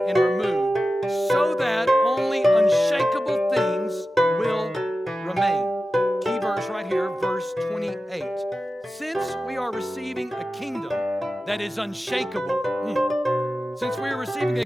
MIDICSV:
0, 0, Header, 1, 2, 480
1, 0, Start_track
1, 0, Key_signature, 1, "minor"
1, 0, Tempo, 570885
1, 139, Time_signature, 3, 2, 24, 8
1, 3017, Tempo, 584795
1, 4457, Tempo, 608519
1, 5417, Tempo, 667408
1, 6377, Tempo, 628931
1, 7337, Tempo, 583658
1, 11840, End_track
2, 0, Start_track
2, 0, Title_t, "Lute"
2, 0, Program_c, 0, 24
2, 0, Note_on_c, 0, 55, 66
2, 0, Note_on_c, 0, 71, 96
2, 129, Note_on_c, 0, 66, 100
2, 130, Note_off_c, 0, 55, 0
2, 130, Note_off_c, 0, 71, 0
2, 143, Note_on_c, 0, 59, 75
2, 361, Note_off_c, 0, 66, 0
2, 365, Note_on_c, 0, 67, 87
2, 490, Note_off_c, 0, 59, 0
2, 634, Note_on_c, 0, 57, 75
2, 856, Note_off_c, 0, 57, 0
2, 863, Note_on_c, 0, 55, 78
2, 1064, Note_off_c, 0, 67, 0
2, 1090, Note_off_c, 0, 55, 0
2, 1091, Note_on_c, 0, 71, 101
2, 1104, Note_on_c, 0, 54, 76
2, 1330, Note_off_c, 0, 54, 0
2, 1339, Note_on_c, 0, 52, 69
2, 1557, Note_off_c, 0, 71, 0
2, 1568, Note_off_c, 0, 52, 0
2, 1575, Note_on_c, 0, 72, 119
2, 1584, Note_on_c, 0, 57, 80
2, 1811, Note_off_c, 0, 57, 0
2, 1826, Note_on_c, 0, 55, 82
2, 2038, Note_off_c, 0, 72, 0
2, 2051, Note_off_c, 0, 55, 0
2, 2055, Note_on_c, 0, 74, 109
2, 2063, Note_on_c, 0, 54, 79
2, 2283, Note_off_c, 0, 54, 0
2, 2286, Note_on_c, 0, 52, 82
2, 2514, Note_off_c, 0, 74, 0
2, 2518, Note_on_c, 0, 72, 113
2, 2519, Note_off_c, 0, 52, 0
2, 2524, Note_on_c, 0, 57, 79
2, 2758, Note_off_c, 0, 57, 0
2, 2759, Note_on_c, 0, 55, 77
2, 2988, Note_off_c, 0, 72, 0
2, 2996, Note_on_c, 0, 69, 112
2, 2997, Note_off_c, 0, 55, 0
2, 3003, Note_on_c, 0, 54, 83
2, 3354, Note_off_c, 0, 54, 0
2, 3467, Note_off_c, 0, 69, 0
2, 3495, Note_on_c, 0, 71, 111
2, 3503, Note_on_c, 0, 52, 77
2, 3715, Note_off_c, 0, 52, 0
2, 3718, Note_on_c, 0, 51, 81
2, 3957, Note_off_c, 0, 51, 0
2, 3959, Note_off_c, 0, 71, 0
2, 3967, Note_on_c, 0, 69, 105
2, 3978, Note_on_c, 0, 54, 80
2, 4207, Note_off_c, 0, 54, 0
2, 4229, Note_on_c, 0, 52, 70
2, 4433, Note_off_c, 0, 69, 0
2, 4452, Note_off_c, 0, 52, 0
2, 4474, Note_on_c, 0, 67, 96
2, 4482, Note_on_c, 0, 55, 79
2, 4812, Note_off_c, 0, 55, 0
2, 4918, Note_off_c, 0, 67, 0
2, 4926, Note_on_c, 0, 71, 90
2, 4932, Note_on_c, 0, 54, 67
2, 5160, Note_off_c, 0, 71, 0
2, 5161, Note_off_c, 0, 54, 0
2, 5178, Note_on_c, 0, 69, 90
2, 5186, Note_on_c, 0, 55, 65
2, 5297, Note_off_c, 0, 69, 0
2, 5305, Note_on_c, 0, 67, 78
2, 5414, Note_off_c, 0, 55, 0
2, 5422, Note_on_c, 0, 64, 85
2, 5423, Note_off_c, 0, 67, 0
2, 5429, Note_on_c, 0, 57, 65
2, 5649, Note_off_c, 0, 64, 0
2, 5650, Note_off_c, 0, 57, 0
2, 5668, Note_on_c, 0, 66, 66
2, 5672, Note_on_c, 0, 60, 61
2, 5896, Note_on_c, 0, 71, 86
2, 5900, Note_off_c, 0, 60, 0
2, 5901, Note_off_c, 0, 66, 0
2, 5905, Note_on_c, 0, 59, 63
2, 6134, Note_off_c, 0, 59, 0
2, 6141, Note_on_c, 0, 52, 64
2, 6364, Note_off_c, 0, 52, 0
2, 6364, Note_on_c, 0, 54, 57
2, 6602, Note_off_c, 0, 54, 0
2, 6615, Note_on_c, 0, 55, 59
2, 6849, Note_off_c, 0, 55, 0
2, 6853, Note_on_c, 0, 59, 58
2, 7071, Note_off_c, 0, 71, 0
2, 7088, Note_off_c, 0, 59, 0
2, 7098, Note_on_c, 0, 57, 55
2, 7322, Note_off_c, 0, 57, 0
2, 7334, Note_on_c, 0, 67, 66
2, 7337, Note_on_c, 0, 40, 48
2, 7342, Note_on_c, 0, 59, 33
2, 7386, Note_on_c, 0, 66, 58
2, 7393, Note_off_c, 0, 67, 0
2, 7444, Note_on_c, 0, 67, 69
2, 7448, Note_off_c, 0, 66, 0
2, 7724, Note_off_c, 0, 40, 0
2, 7803, Note_off_c, 0, 67, 0
2, 7811, Note_on_c, 0, 69, 67
2, 7814, Note_on_c, 0, 42, 48
2, 8162, Note_off_c, 0, 69, 0
2, 8166, Note_on_c, 0, 66, 61
2, 8201, Note_off_c, 0, 42, 0
2, 8290, Note_on_c, 0, 67, 64
2, 8294, Note_off_c, 0, 66, 0
2, 8304, Note_on_c, 0, 45, 51
2, 8644, Note_off_c, 0, 67, 0
2, 8650, Note_on_c, 0, 64, 54
2, 8691, Note_off_c, 0, 45, 0
2, 8756, Note_off_c, 0, 59, 0
2, 8775, Note_off_c, 0, 64, 0
2, 8778, Note_on_c, 0, 59, 34
2, 8778, Note_on_c, 0, 62, 68
2, 8787, Note_on_c, 0, 43, 53
2, 9014, Note_off_c, 0, 62, 0
2, 9034, Note_on_c, 0, 64, 61
2, 9171, Note_off_c, 0, 43, 0
2, 9260, Note_on_c, 0, 45, 45
2, 9648, Note_off_c, 0, 45, 0
2, 9722, Note_off_c, 0, 64, 0
2, 9739, Note_on_c, 0, 67, 67
2, 9752, Note_on_c, 0, 42, 46
2, 9850, Note_on_c, 0, 69, 59
2, 9864, Note_off_c, 0, 67, 0
2, 9969, Note_off_c, 0, 69, 0
2, 9973, Note_on_c, 0, 71, 72
2, 10078, Note_off_c, 0, 71, 0
2, 10082, Note_on_c, 0, 72, 61
2, 10133, Note_off_c, 0, 42, 0
2, 10190, Note_off_c, 0, 59, 0
2, 10204, Note_off_c, 0, 72, 0
2, 10207, Note_on_c, 0, 62, 35
2, 10207, Note_on_c, 0, 71, 75
2, 10214, Note_on_c, 0, 43, 49
2, 10447, Note_off_c, 0, 71, 0
2, 10465, Note_on_c, 0, 72, 79
2, 10581, Note_off_c, 0, 72, 0
2, 10585, Note_on_c, 0, 74, 67
2, 10605, Note_off_c, 0, 43, 0
2, 10706, Note_off_c, 0, 74, 0
2, 10709, Note_on_c, 0, 72, 68
2, 10715, Note_on_c, 0, 47, 48
2, 11095, Note_off_c, 0, 47, 0
2, 11168, Note_off_c, 0, 72, 0
2, 11174, Note_on_c, 0, 71, 81
2, 11185, Note_on_c, 0, 45, 53
2, 11299, Note_off_c, 0, 71, 0
2, 11302, Note_on_c, 0, 67, 66
2, 11409, Note_off_c, 0, 67, 0
2, 11412, Note_on_c, 0, 69, 70
2, 11536, Note_off_c, 0, 69, 0
2, 11549, Note_on_c, 0, 67, 69
2, 11564, Note_off_c, 0, 45, 0
2, 11618, Note_off_c, 0, 62, 0
2, 11655, Note_on_c, 0, 66, 75
2, 11660, Note_on_c, 0, 47, 55
2, 11663, Note_off_c, 0, 67, 0
2, 11663, Note_on_c, 0, 62, 37
2, 11840, Note_off_c, 0, 47, 0
2, 11840, Note_off_c, 0, 62, 0
2, 11840, Note_off_c, 0, 66, 0
2, 11840, End_track
0, 0, End_of_file